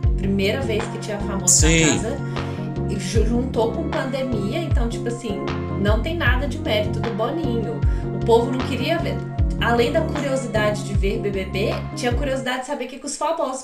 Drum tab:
HH |xxxxxxxxxxxxxxxx|xxxxxxxxxxxxxxxx|xxxxxxxxxxxxxxxx|xxxxxxxxxxxxxxxx|
CP |----x-------x---|----x-------x---|----x-------x---|----x-------x---|
BD |o-------o-------|o-------o-----o-|o-------o-------|o-------o-----o-|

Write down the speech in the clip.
Primeira vez que tinha famoso Sim. na casa juntou com pandemia, então, tipo assim, não tem nada de mérito do Boninho. O povo não queria ver além da curiosidade de ver BBB, tinha curiosidade de saber o que, que os famosos